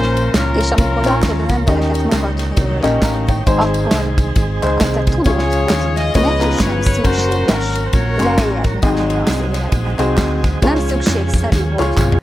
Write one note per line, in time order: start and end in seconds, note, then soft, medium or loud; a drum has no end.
0.00 0.27 A#1 loud
0.00 0.57 A#2 medium
0.00 1.65 F3 medium
0.00 3.42 A#3 medium
0.00 0.45 C#4 medium
0.00 3.43 C#4 medium
0.00 0.33 F4 medium
0.00 0.45 F4 medium
0.00 0.45 A#4 medium
0.00 1.66 A#4 medium
0.00 0.30 C5 loud
0.00 snare soft
0.17 ride bell medium
0.17 tambourine medium
0.33 0.72 C#2 medium
0.33 0.79 C#4 medium
0.33 0.79 F4 medium
0.33 0.78 A#4 loud
0.33 snare loud
0.33 clap loud
0.33 ride bell medium
0.33 tambourine loud
0.60 ride bell medium
0.60 tambourine medium
0.78 1.05 C2 medium
0.78 1.64 C#4 medium
0.78 1.64 F4 medium
0.78 1.46 A#4 loud
0.78 kick loud
0.78 ride bell medium
0.78 tambourine medium
1.04 1.20 A#1 medium
1.04 1.44 C#4 medium
1.04 1.45 F4 medium
1.04 1.45 C#5 medium
1.04 clap medium
1.04 ride bell medium
1.04 tambourine medium
1.23 1.46 D#2 medium
1.23 kick medium
1.23 snare loud
1.23 clap loud
1.23 ride bell medium
1.23 tambourine loud
1.49 1.65 C#2 loud
1.49 kick medium
1.49 ride bell medium
1.49 tambourine medium
1.67 2.06 D#2 loud
1.67 3.44 D#3 medium
1.67 2.35 D#3 medium
1.67 2.23 C#4 medium
1.67 2.23 D#4 medium
1.67 3.44 G4 medium
1.67 2.23 G4 medium
1.67 2.23 A#4 medium
1.67 2.23 D#5 loud
1.67 kick loud
1.67 ride bell medium
1.67 tambourine medium
1.81 snare soft
1.94 ride bell medium
1.94 tambourine medium
2.12 2.51 C#2 loud
2.12 snare loud
2.12 clap loud
2.12 ride bell medium
2.12 tambourine loud
2.39 snare soft
2.39 ride bell medium
2.39 tambourine medium
2.57 2.80 C2 loud
2.57 kick loud
2.57 ride bell medium
2.57 tambourine medium
2.83 2.99 A#1 medium
2.83 3.22 C#4 loud
2.83 3.23 D#4 medium
2.83 3.23 G4 medium
2.83 3.23 A#4 medium
2.83 3.02 D#5 loud
2.83 clap medium
2.83 ride bell medium
2.83 tambourine medium
3.02 3.40 A1 medium
3.02 3.28 F5 medium
3.02 3.27 A#5 medium
3.02 kick loud
3.02 snare loud
3.02 clap loud
3.02 ride bell medium
3.02 tambourine loud
3.28 3.71 C#5 medium
3.28 3.71 G5 medium
3.28 kick medium
3.28 ride bell medium
3.28 tambourine medium
3.46 3.85 G#1 loud
3.46 4.14 G#2 medium
3.46 5.24 D#3 medium
3.46 6.13 G#3 medium
3.46 5.24 C4 medium
3.46 4.01 D#4 medium
3.46 4.02 G#4 medium
3.46 7.01 G#4 medium
3.46 4.02 C5 loud
3.46 kick loud
3.46 ride bell medium
3.46 tambourine medium
3.60 snare soft
3.74 ride bell medium
3.74 tambourine medium
3.91 4.30 C2 loud
3.91 snare loud
3.91 clap medium
3.91 ride bell medium
3.91 tambourine medium
4.18 kick loud
4.18 ride bell medium
4.18 tambourine medium
4.36 4.59 G#1 loud
4.36 kick loud
4.36 ride bell medium
4.36 tambourine medium
4.62 4.78 C#2 medium
4.62 5.01 D#4 medium
4.62 5.02 G#4 medium
4.62 5.02 C5 loud
4.62 clap medium
4.62 ride bell medium
4.62 tambourine medium
4.81 5.19 C2 loud
4.81 kick medium
4.81 snare loud
4.81 clap loud
4.81 ride bell medium
4.81 tambourine loud
5.07 kick loud
5.07 ride bell medium
5.07 tambourine medium
5.24 5.64 C#2 loud
5.24 5.93 C#3 medium
5.24 7.02 F3 medium
5.24 8.79 C#4 medium
5.24 5.81 F4 medium
5.24 6.11 F4 medium
5.24 5.81 G#4 medium
5.24 6.11 G#4 medium
5.24 5.93 C#5 loud
5.24 5.81 C#5 medium
5.24 kick loud
5.24 ride bell medium
5.24 tambourine medium
5.39 snare soft
5.52 ride bell medium
5.52 tambourine medium
5.69 6.09 D#2 loud
5.69 snare loud
5.69 clap loud
5.69 ride bell medium
5.69 tambourine loud
5.96 6.14 D#5 loud
5.96 snare soft
5.96 ride bell medium
5.96 tambourine medium
6.14 6.53 C#2 loud
6.14 6.82 C#3 medium
6.14 6.36 B3 medium
6.14 7.04 B3 medium
6.14 6.36 C#4 medium
6.14 6.36 F4 medium
6.14 6.36 G#4 medium
6.14 7.01 G#4 loud
6.14 7.01 B4 loud
6.14 6.36 C#5 medium
6.14 6.57 D#5 loud
6.14 kick loud
6.14 ride bell medium
6.14 tambourine medium
6.40 6.80 B3 medium
6.40 6.80 C#4 medium
6.40 6.80 F4 medium
6.40 6.80 G#4 medium
6.40 6.80 A#5 medium
6.40 clap medium
6.40 ride bell medium
6.40 tambourine medium
6.60 6.98 G1 loud
6.60 6.84 C#5 loud
6.60 kick medium
6.60 snare loud
6.60 clap loud
6.60 ride bell medium
6.60 tambourine loud
6.85 7.03 C#5 loud
6.85 kick loud
6.85 ride bell medium
6.85 tambourine medium
7.03 7.43 F#1 loud
7.03 10.60 F#3 medium
7.03 8.82 A#3 medium
7.03 7.59 C#4 medium
7.03 7.59 F#4 medium
7.03 7.50 F#4 medium
7.03 7.59 A#4 medium
7.03 8.82 A#4 medium
7.03 7.49 C5 loud
7.03 kick loud
7.03 ride bell medium
7.03 tambourine medium
7.18 snare soft
7.31 ride bell medium
7.31 tambourine medium
7.49 7.87 G#1 medium
7.49 8.36 C#4 medium
7.49 7.93 F#4 medium
7.49 7.86 A#4 medium
7.49 snare loud
7.49 clap loud
7.49 ride bell medium
7.49 tambourine loud
7.75 ride bell medium
7.75 tambourine medium
7.85 7.93 C5 medium
7.93 8.16 A#1 loud
7.93 8.80 F#4 medium
7.93 8.80 A#4 medium
7.93 8.65 C#5 loud
7.93 kick loud
7.93 ride bell medium
7.93 tambourine medium
8.19 8.36 F#1 medium
8.19 8.59 C#4 medium
8.19 8.59 F#4 medium
8.19 8.60 C6 medium
8.19 clap medium
8.19 ride bell medium
8.19 tambourine medium
8.38 8.77 A1 loud
8.38 kick loud
8.38 snare loud
8.38 clap loud
8.38 ride bell medium
8.38 tambourine loud
8.64 kick medium
8.64 ride bell medium
8.64 tambourine soft
8.82 9.21 G#1 loud
8.82 9.50 G#2 medium
8.82 9.38 C4 medium
8.82 10.60 C4 medium
8.82 10.60 D#4 medium
8.82 9.38 D#4 medium
8.82 9.38 F#4 medium
8.82 12.19 G#4 medium
8.82 9.38 G#4 medium
8.82 9.38 D#5 medium
8.82 kick loud
8.82 ride bell medium
8.82 tambourine medium
8.96 snare soft
9.10 ride bell medium
9.10 tambourine medium
9.27 9.66 C2 loud
9.27 snare loud
9.27 clap loud
9.27 ride bell medium
9.27 tambourine loud
9.54 snare soft
9.54 ride bell medium
9.54 tambourine medium
9.72 9.95 A#1 loud
9.72 kick loud
9.72 ride bell medium
9.72 tambourine medium
9.99 10.15 C2 loud
9.99 10.38 C4 loud
9.99 10.38 D#4 medium
9.99 10.38 F#4 medium
9.99 10.39 G#4 medium
9.99 10.38 C5 loud
9.99 clap medium
9.99 ride bell medium
9.99 tambourine medium
10.18 10.56 D2 medium
10.18 kick medium
10.18 snare loud
10.18 clap loud
10.18 ride bell medium
10.18 tambourine loud
10.44 kick loud
10.44 ride bell medium
10.44 tambourine medium
10.62 11.01 C#2 loud
10.62 11.30 C#3 medium
10.62 12.19 F3 medium
10.62 12.19 G#3 medium
10.62 12.19 C#4 medium
10.62 11.18 F4 medium
10.62 11.18 G#4 medium
10.62 11.18 C#5 medium
10.62 kick loud
10.62 ride bell medium
10.62 tambourine medium
10.75 snare soft
10.89 ride bell medium
10.89 tambourine medium
11.07 11.46 F2 medium
11.07 snare loud
11.07 clap loud
11.07 ride bell medium
11.07 tambourine loud
11.34 kick loud
11.34 ride bell medium
11.34 tambourine medium
11.52 11.75 D#2 loud
11.52 kick loud
11.52 snare medium
11.52 tambourine medium
11.79 11.94 C#2 loud
11.79 12.18 F4 medium
11.79 12.18 G#4 medium
11.79 12.18 C#5 loud
11.79 clap medium
11.79 tambourine medium
11.97 12.19 C2 medium
11.97 kick medium
11.97 clap loud
11.97 mid tom medium
11.97 tambourine loud
12.12 floor tom loud